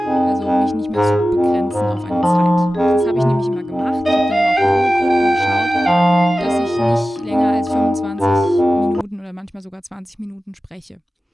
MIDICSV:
0, 0, Header, 1, 4, 480
1, 0, Start_track
1, 0, Tempo, 516796
1, 390, Time_signature, 7, 3, 24, 8
1, 8367, End_track
2, 0, Start_track
2, 0, Title_t, "Soprano saxophone"
2, 0, Program_c, 0, 64
2, 0, Note_on_c, 0, 68, 73
2, 179, Note_off_c, 0, 68, 0
2, 3768, Note_on_c, 0, 75, 90
2, 4004, Note_on_c, 0, 77, 98
2, 4018, Note_off_c, 0, 75, 0
2, 4244, Note_on_c, 0, 79, 99
2, 4258, Note_off_c, 0, 77, 0
2, 4728, Note_off_c, 0, 79, 0
2, 4734, Note_on_c, 0, 79, 96
2, 5444, Note_on_c, 0, 77, 101
2, 5458, Note_off_c, 0, 79, 0
2, 5922, Note_on_c, 0, 75, 78
2, 5936, Note_off_c, 0, 77, 0
2, 6460, Note_off_c, 0, 75, 0
2, 8367, End_track
3, 0, Start_track
3, 0, Title_t, "Vibraphone"
3, 0, Program_c, 1, 11
3, 0, Note_on_c, 1, 63, 83
3, 119, Note_off_c, 1, 63, 0
3, 151, Note_on_c, 1, 63, 70
3, 357, Note_off_c, 1, 63, 0
3, 391, Note_on_c, 1, 63, 88
3, 802, Note_off_c, 1, 63, 0
3, 872, Note_on_c, 1, 68, 86
3, 1076, Note_off_c, 1, 68, 0
3, 1109, Note_on_c, 1, 65, 63
3, 1519, Note_off_c, 1, 65, 0
3, 1588, Note_on_c, 1, 63, 75
3, 1792, Note_off_c, 1, 63, 0
3, 1829, Note_on_c, 1, 63, 68
3, 2033, Note_off_c, 1, 63, 0
3, 2069, Note_on_c, 1, 63, 89
3, 2480, Note_off_c, 1, 63, 0
3, 2551, Note_on_c, 1, 68, 82
3, 2756, Note_off_c, 1, 68, 0
3, 2790, Note_on_c, 1, 65, 61
3, 3206, Note_off_c, 1, 65, 0
3, 3278, Note_on_c, 1, 63, 67
3, 3485, Note_off_c, 1, 63, 0
3, 3522, Note_on_c, 1, 63, 69
3, 3730, Note_off_c, 1, 63, 0
3, 3762, Note_on_c, 1, 63, 77
3, 4180, Note_off_c, 1, 63, 0
3, 4249, Note_on_c, 1, 67, 85
3, 4457, Note_off_c, 1, 67, 0
3, 4490, Note_on_c, 1, 65, 65
3, 4905, Note_off_c, 1, 65, 0
3, 4975, Note_on_c, 1, 63, 79
3, 5179, Note_off_c, 1, 63, 0
3, 5216, Note_on_c, 1, 63, 72
3, 5419, Note_off_c, 1, 63, 0
3, 5457, Note_on_c, 1, 63, 92
3, 5864, Note_off_c, 1, 63, 0
3, 5936, Note_on_c, 1, 67, 81
3, 6137, Note_off_c, 1, 67, 0
3, 6170, Note_on_c, 1, 65, 60
3, 6576, Note_off_c, 1, 65, 0
3, 6649, Note_on_c, 1, 63, 80
3, 6850, Note_off_c, 1, 63, 0
3, 6883, Note_on_c, 1, 63, 74
3, 7086, Note_off_c, 1, 63, 0
3, 7121, Note_on_c, 1, 63, 85
3, 7531, Note_off_c, 1, 63, 0
3, 7600, Note_on_c, 1, 67, 78
3, 7804, Note_off_c, 1, 67, 0
3, 7836, Note_on_c, 1, 65, 74
3, 8245, Note_off_c, 1, 65, 0
3, 8311, Note_on_c, 1, 63, 84
3, 8367, Note_off_c, 1, 63, 0
3, 8367, End_track
4, 0, Start_track
4, 0, Title_t, "Bass clarinet"
4, 0, Program_c, 2, 71
4, 38, Note_on_c, 2, 41, 90
4, 324, Note_off_c, 2, 41, 0
4, 401, Note_on_c, 2, 41, 94
4, 589, Note_off_c, 2, 41, 0
4, 872, Note_on_c, 2, 44, 101
4, 1063, Note_off_c, 2, 44, 0
4, 1234, Note_on_c, 2, 41, 86
4, 1519, Note_off_c, 2, 41, 0
4, 1588, Note_on_c, 2, 44, 91
4, 1779, Note_off_c, 2, 44, 0
4, 1950, Note_on_c, 2, 41, 80
4, 2044, Note_off_c, 2, 41, 0
4, 2067, Note_on_c, 2, 53, 87
4, 2452, Note_off_c, 2, 53, 0
4, 2551, Note_on_c, 2, 41, 97
4, 2743, Note_off_c, 2, 41, 0
4, 2912, Note_on_c, 2, 48, 82
4, 3105, Note_off_c, 2, 48, 0
4, 3400, Note_on_c, 2, 41, 73
4, 3692, Note_off_c, 2, 41, 0
4, 3763, Note_on_c, 2, 41, 88
4, 3958, Note_off_c, 2, 41, 0
4, 4253, Note_on_c, 2, 43, 89
4, 4446, Note_off_c, 2, 43, 0
4, 4618, Note_on_c, 2, 41, 83
4, 4906, Note_off_c, 2, 41, 0
4, 4973, Note_on_c, 2, 43, 75
4, 5165, Note_off_c, 2, 43, 0
4, 5330, Note_on_c, 2, 41, 72
4, 5426, Note_off_c, 2, 41, 0
4, 5451, Note_on_c, 2, 53, 92
4, 5834, Note_off_c, 2, 53, 0
4, 5931, Note_on_c, 2, 41, 95
4, 6120, Note_off_c, 2, 41, 0
4, 6291, Note_on_c, 2, 46, 89
4, 6479, Note_off_c, 2, 46, 0
4, 6764, Note_on_c, 2, 41, 90
4, 7049, Note_off_c, 2, 41, 0
4, 7125, Note_on_c, 2, 41, 93
4, 7314, Note_off_c, 2, 41, 0
4, 7604, Note_on_c, 2, 43, 106
4, 7793, Note_off_c, 2, 43, 0
4, 7965, Note_on_c, 2, 41, 85
4, 8248, Note_off_c, 2, 41, 0
4, 8321, Note_on_c, 2, 43, 100
4, 8367, Note_off_c, 2, 43, 0
4, 8367, End_track
0, 0, End_of_file